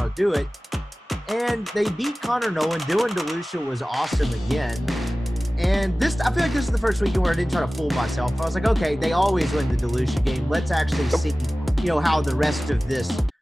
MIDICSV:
0, 0, Header, 1, 3, 480
1, 0, Start_track
1, 0, Tempo, 377358
1, 1412, Time_signature, 4, 2, 24, 8
1, 16924, End_track
2, 0, Start_track
2, 0, Title_t, "Detuned saw bass"
2, 0, Program_c, 0, 39
2, 5252, Note_on_c, 0, 34, 90
2, 9070, Note_off_c, 0, 34, 0
2, 9092, Note_on_c, 0, 36, 91
2, 12670, Note_off_c, 0, 36, 0
2, 12693, Note_on_c, 0, 38, 90
2, 16510, Note_off_c, 0, 38, 0
2, 16533, Note_on_c, 0, 41, 91
2, 16924, Note_off_c, 0, 41, 0
2, 16924, End_track
3, 0, Start_track
3, 0, Title_t, "Drums"
3, 212, Note_on_c, 9, 42, 65
3, 339, Note_off_c, 9, 42, 0
3, 452, Note_on_c, 9, 36, 97
3, 452, Note_on_c, 9, 39, 64
3, 452, Note_on_c, 9, 42, 79
3, 579, Note_off_c, 9, 36, 0
3, 579, Note_off_c, 9, 39, 0
3, 579, Note_off_c, 9, 42, 0
3, 691, Note_on_c, 9, 42, 65
3, 819, Note_off_c, 9, 42, 0
3, 820, Note_on_c, 9, 42, 67
3, 932, Note_off_c, 9, 42, 0
3, 932, Note_on_c, 9, 36, 94
3, 932, Note_on_c, 9, 39, 72
3, 932, Note_on_c, 9, 42, 84
3, 1059, Note_off_c, 9, 36, 0
3, 1059, Note_off_c, 9, 39, 0
3, 1059, Note_off_c, 9, 42, 0
3, 1172, Note_on_c, 9, 42, 67
3, 1299, Note_off_c, 9, 42, 0
3, 1412, Note_on_c, 9, 36, 102
3, 1412, Note_on_c, 9, 39, 77
3, 1412, Note_on_c, 9, 42, 79
3, 1539, Note_off_c, 9, 36, 0
3, 1540, Note_off_c, 9, 39, 0
3, 1540, Note_off_c, 9, 42, 0
3, 1652, Note_on_c, 9, 39, 79
3, 1652, Note_on_c, 9, 42, 62
3, 1779, Note_off_c, 9, 39, 0
3, 1779, Note_off_c, 9, 42, 0
3, 1779, Note_on_c, 9, 42, 66
3, 1891, Note_off_c, 9, 42, 0
3, 1891, Note_on_c, 9, 39, 75
3, 1891, Note_on_c, 9, 42, 78
3, 1892, Note_on_c, 9, 36, 98
3, 2019, Note_off_c, 9, 36, 0
3, 2019, Note_off_c, 9, 39, 0
3, 2019, Note_off_c, 9, 42, 0
3, 2131, Note_on_c, 9, 39, 82
3, 2131, Note_on_c, 9, 42, 67
3, 2258, Note_off_c, 9, 39, 0
3, 2258, Note_off_c, 9, 42, 0
3, 2372, Note_on_c, 9, 36, 98
3, 2372, Note_on_c, 9, 39, 80
3, 2372, Note_on_c, 9, 42, 75
3, 2499, Note_off_c, 9, 36, 0
3, 2499, Note_off_c, 9, 39, 0
3, 2499, Note_off_c, 9, 42, 0
3, 2612, Note_on_c, 9, 39, 86
3, 2612, Note_on_c, 9, 42, 65
3, 2739, Note_off_c, 9, 39, 0
3, 2739, Note_off_c, 9, 42, 0
3, 2740, Note_on_c, 9, 42, 64
3, 2852, Note_off_c, 9, 42, 0
3, 2852, Note_on_c, 9, 36, 98
3, 2852, Note_on_c, 9, 39, 87
3, 2852, Note_on_c, 9, 42, 78
3, 2979, Note_off_c, 9, 36, 0
3, 2979, Note_off_c, 9, 39, 0
3, 2979, Note_off_c, 9, 42, 0
3, 3092, Note_on_c, 9, 39, 91
3, 3092, Note_on_c, 9, 42, 66
3, 3219, Note_off_c, 9, 39, 0
3, 3219, Note_off_c, 9, 42, 0
3, 3332, Note_on_c, 9, 36, 103
3, 3332, Note_on_c, 9, 39, 98
3, 3332, Note_on_c, 9, 42, 79
3, 3459, Note_off_c, 9, 36, 0
3, 3459, Note_off_c, 9, 39, 0
3, 3459, Note_off_c, 9, 42, 0
3, 3460, Note_on_c, 9, 39, 83
3, 3572, Note_off_c, 9, 39, 0
3, 3572, Note_on_c, 9, 39, 96
3, 3572, Note_on_c, 9, 42, 64
3, 3699, Note_off_c, 9, 39, 0
3, 3699, Note_off_c, 9, 42, 0
3, 3701, Note_on_c, 9, 39, 83
3, 3701, Note_on_c, 9, 42, 63
3, 3812, Note_on_c, 9, 36, 96
3, 3813, Note_off_c, 9, 39, 0
3, 3813, Note_off_c, 9, 42, 0
3, 3813, Note_on_c, 9, 39, 99
3, 3813, Note_on_c, 9, 42, 74
3, 3939, Note_off_c, 9, 36, 0
3, 3940, Note_off_c, 9, 39, 0
3, 3940, Note_off_c, 9, 42, 0
3, 3941, Note_on_c, 9, 39, 89
3, 4052, Note_off_c, 9, 39, 0
3, 4052, Note_on_c, 9, 39, 103
3, 4052, Note_on_c, 9, 42, 65
3, 4180, Note_off_c, 9, 39, 0
3, 4180, Note_off_c, 9, 42, 0
3, 4180, Note_on_c, 9, 39, 89
3, 4308, Note_off_c, 9, 39, 0
3, 5012, Note_on_c, 9, 38, 63
3, 5140, Note_off_c, 9, 38, 0
3, 5141, Note_on_c, 9, 38, 74
3, 5252, Note_on_c, 9, 36, 123
3, 5253, Note_on_c, 9, 42, 86
3, 5253, Note_on_c, 9, 49, 105
3, 5269, Note_off_c, 9, 38, 0
3, 5380, Note_off_c, 9, 36, 0
3, 5380, Note_off_c, 9, 42, 0
3, 5380, Note_off_c, 9, 49, 0
3, 5381, Note_on_c, 9, 40, 77
3, 5493, Note_on_c, 9, 42, 67
3, 5508, Note_off_c, 9, 40, 0
3, 5620, Note_off_c, 9, 42, 0
3, 5733, Note_on_c, 9, 40, 75
3, 5733, Note_on_c, 9, 42, 80
3, 5860, Note_off_c, 9, 40, 0
3, 5860, Note_off_c, 9, 42, 0
3, 5973, Note_on_c, 9, 42, 53
3, 6015, Note_off_c, 9, 42, 0
3, 6015, Note_on_c, 9, 42, 68
3, 6052, Note_off_c, 9, 42, 0
3, 6052, Note_on_c, 9, 42, 85
3, 6179, Note_off_c, 9, 42, 0
3, 6212, Note_on_c, 9, 38, 116
3, 6212, Note_on_c, 9, 42, 85
3, 6339, Note_off_c, 9, 38, 0
3, 6339, Note_off_c, 9, 42, 0
3, 6452, Note_on_c, 9, 42, 69
3, 6579, Note_off_c, 9, 42, 0
3, 6691, Note_on_c, 9, 42, 84
3, 6818, Note_off_c, 9, 42, 0
3, 6820, Note_on_c, 9, 42, 52
3, 6876, Note_off_c, 9, 42, 0
3, 6876, Note_on_c, 9, 42, 68
3, 6932, Note_off_c, 9, 42, 0
3, 6932, Note_on_c, 9, 42, 70
3, 7059, Note_off_c, 9, 42, 0
3, 7172, Note_on_c, 9, 36, 127
3, 7172, Note_on_c, 9, 42, 82
3, 7299, Note_off_c, 9, 36, 0
3, 7300, Note_off_c, 9, 42, 0
3, 7301, Note_on_c, 9, 40, 77
3, 7413, Note_on_c, 9, 42, 69
3, 7428, Note_off_c, 9, 40, 0
3, 7540, Note_off_c, 9, 42, 0
3, 7652, Note_on_c, 9, 40, 75
3, 7652, Note_on_c, 9, 42, 81
3, 7779, Note_off_c, 9, 40, 0
3, 7779, Note_off_c, 9, 42, 0
3, 7892, Note_on_c, 9, 42, 49
3, 7934, Note_off_c, 9, 42, 0
3, 7934, Note_on_c, 9, 42, 67
3, 7972, Note_off_c, 9, 42, 0
3, 7972, Note_on_c, 9, 42, 83
3, 8099, Note_off_c, 9, 42, 0
3, 8132, Note_on_c, 9, 38, 119
3, 8132, Note_on_c, 9, 42, 80
3, 8260, Note_off_c, 9, 38, 0
3, 8260, Note_off_c, 9, 42, 0
3, 8372, Note_on_c, 9, 42, 69
3, 8499, Note_off_c, 9, 42, 0
3, 8500, Note_on_c, 9, 36, 64
3, 8612, Note_on_c, 9, 42, 84
3, 8627, Note_off_c, 9, 36, 0
3, 8739, Note_off_c, 9, 42, 0
3, 8740, Note_on_c, 9, 42, 50
3, 8796, Note_off_c, 9, 42, 0
3, 8796, Note_on_c, 9, 42, 67
3, 8851, Note_off_c, 9, 42, 0
3, 8851, Note_on_c, 9, 42, 68
3, 8979, Note_off_c, 9, 42, 0
3, 8980, Note_on_c, 9, 40, 76
3, 9092, Note_on_c, 9, 36, 127
3, 9092, Note_on_c, 9, 42, 80
3, 9107, Note_off_c, 9, 40, 0
3, 9219, Note_off_c, 9, 36, 0
3, 9219, Note_off_c, 9, 42, 0
3, 9221, Note_on_c, 9, 40, 78
3, 9333, Note_on_c, 9, 42, 66
3, 9348, Note_off_c, 9, 40, 0
3, 9460, Note_off_c, 9, 42, 0
3, 9573, Note_on_c, 9, 40, 77
3, 9573, Note_on_c, 9, 42, 78
3, 9700, Note_off_c, 9, 40, 0
3, 9700, Note_off_c, 9, 42, 0
3, 9813, Note_on_c, 9, 42, 48
3, 9855, Note_off_c, 9, 42, 0
3, 9855, Note_on_c, 9, 42, 65
3, 9893, Note_off_c, 9, 42, 0
3, 9893, Note_on_c, 9, 42, 79
3, 10020, Note_off_c, 9, 42, 0
3, 10053, Note_on_c, 9, 38, 124
3, 10053, Note_on_c, 9, 42, 75
3, 10180, Note_off_c, 9, 38, 0
3, 10180, Note_off_c, 9, 42, 0
3, 10293, Note_on_c, 9, 42, 68
3, 10420, Note_off_c, 9, 42, 0
3, 10533, Note_on_c, 9, 42, 78
3, 10660, Note_off_c, 9, 42, 0
3, 10661, Note_on_c, 9, 42, 49
3, 10716, Note_off_c, 9, 42, 0
3, 10716, Note_on_c, 9, 42, 65
3, 10773, Note_off_c, 9, 42, 0
3, 10773, Note_on_c, 9, 42, 65
3, 10900, Note_off_c, 9, 42, 0
3, 11013, Note_on_c, 9, 36, 125
3, 11013, Note_on_c, 9, 42, 79
3, 11140, Note_off_c, 9, 36, 0
3, 11140, Note_off_c, 9, 42, 0
3, 11140, Note_on_c, 9, 40, 83
3, 11253, Note_on_c, 9, 42, 65
3, 11267, Note_off_c, 9, 40, 0
3, 11380, Note_off_c, 9, 42, 0
3, 11493, Note_on_c, 9, 40, 82
3, 11493, Note_on_c, 9, 42, 76
3, 11620, Note_off_c, 9, 40, 0
3, 11620, Note_off_c, 9, 42, 0
3, 11732, Note_on_c, 9, 42, 49
3, 11775, Note_off_c, 9, 42, 0
3, 11775, Note_on_c, 9, 42, 64
3, 11812, Note_off_c, 9, 42, 0
3, 11812, Note_on_c, 9, 42, 78
3, 11940, Note_off_c, 9, 42, 0
3, 11973, Note_on_c, 9, 38, 122
3, 11973, Note_on_c, 9, 42, 75
3, 12100, Note_off_c, 9, 38, 0
3, 12100, Note_off_c, 9, 42, 0
3, 12213, Note_on_c, 9, 42, 66
3, 12341, Note_off_c, 9, 42, 0
3, 12341, Note_on_c, 9, 36, 63
3, 12453, Note_on_c, 9, 42, 76
3, 12468, Note_off_c, 9, 36, 0
3, 12580, Note_off_c, 9, 42, 0
3, 12581, Note_on_c, 9, 42, 48
3, 12637, Note_off_c, 9, 42, 0
3, 12637, Note_on_c, 9, 42, 60
3, 12694, Note_off_c, 9, 42, 0
3, 12694, Note_on_c, 9, 42, 64
3, 12821, Note_off_c, 9, 42, 0
3, 12822, Note_on_c, 9, 40, 86
3, 12932, Note_on_c, 9, 36, 124
3, 12933, Note_on_c, 9, 42, 79
3, 12949, Note_off_c, 9, 40, 0
3, 13060, Note_off_c, 9, 36, 0
3, 13061, Note_off_c, 9, 42, 0
3, 13062, Note_on_c, 9, 40, 87
3, 13174, Note_on_c, 9, 42, 63
3, 13189, Note_off_c, 9, 40, 0
3, 13301, Note_off_c, 9, 42, 0
3, 13414, Note_on_c, 9, 40, 79
3, 13414, Note_on_c, 9, 42, 73
3, 13541, Note_off_c, 9, 40, 0
3, 13541, Note_off_c, 9, 42, 0
3, 13654, Note_on_c, 9, 42, 47
3, 13696, Note_off_c, 9, 42, 0
3, 13696, Note_on_c, 9, 42, 62
3, 13733, Note_off_c, 9, 42, 0
3, 13733, Note_on_c, 9, 42, 78
3, 13860, Note_off_c, 9, 42, 0
3, 13893, Note_on_c, 9, 38, 117
3, 13893, Note_on_c, 9, 42, 79
3, 14020, Note_off_c, 9, 38, 0
3, 14020, Note_off_c, 9, 42, 0
3, 14133, Note_on_c, 9, 42, 67
3, 14260, Note_off_c, 9, 42, 0
3, 14373, Note_on_c, 9, 42, 78
3, 14500, Note_off_c, 9, 42, 0
3, 14501, Note_on_c, 9, 42, 46
3, 14557, Note_off_c, 9, 42, 0
3, 14557, Note_on_c, 9, 42, 64
3, 14613, Note_off_c, 9, 42, 0
3, 14613, Note_on_c, 9, 42, 64
3, 14740, Note_off_c, 9, 42, 0
3, 14852, Note_on_c, 9, 36, 121
3, 14853, Note_on_c, 9, 42, 85
3, 14979, Note_off_c, 9, 36, 0
3, 14980, Note_off_c, 9, 42, 0
3, 14980, Note_on_c, 9, 40, 85
3, 15092, Note_on_c, 9, 42, 67
3, 15107, Note_off_c, 9, 40, 0
3, 15219, Note_off_c, 9, 42, 0
3, 15332, Note_on_c, 9, 40, 82
3, 15332, Note_on_c, 9, 42, 76
3, 15460, Note_off_c, 9, 40, 0
3, 15460, Note_off_c, 9, 42, 0
3, 15572, Note_on_c, 9, 42, 49
3, 15614, Note_off_c, 9, 42, 0
3, 15614, Note_on_c, 9, 42, 67
3, 15651, Note_off_c, 9, 42, 0
3, 15651, Note_on_c, 9, 42, 81
3, 15779, Note_off_c, 9, 42, 0
3, 15812, Note_on_c, 9, 38, 112
3, 15812, Note_on_c, 9, 42, 81
3, 15939, Note_off_c, 9, 38, 0
3, 15939, Note_off_c, 9, 42, 0
3, 16052, Note_on_c, 9, 42, 69
3, 16179, Note_off_c, 9, 42, 0
3, 16180, Note_on_c, 9, 36, 59
3, 16292, Note_on_c, 9, 42, 82
3, 16307, Note_off_c, 9, 36, 0
3, 16419, Note_off_c, 9, 42, 0
3, 16420, Note_on_c, 9, 42, 50
3, 16476, Note_off_c, 9, 42, 0
3, 16476, Note_on_c, 9, 42, 64
3, 16532, Note_off_c, 9, 42, 0
3, 16532, Note_on_c, 9, 42, 66
3, 16659, Note_off_c, 9, 42, 0
3, 16660, Note_on_c, 9, 40, 88
3, 16772, Note_on_c, 9, 36, 112
3, 16772, Note_on_c, 9, 42, 87
3, 16787, Note_off_c, 9, 40, 0
3, 16899, Note_off_c, 9, 42, 0
3, 16900, Note_off_c, 9, 36, 0
3, 16924, End_track
0, 0, End_of_file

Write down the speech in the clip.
I'll do it. And they beat Connor Noland. Dylan DeLucia was awesome again. And this, I feel like this is the first weekend where I didn't try to fool myself. I was like, okay, they always win the DeLucia game. Let's actually see, you know, how the rest of this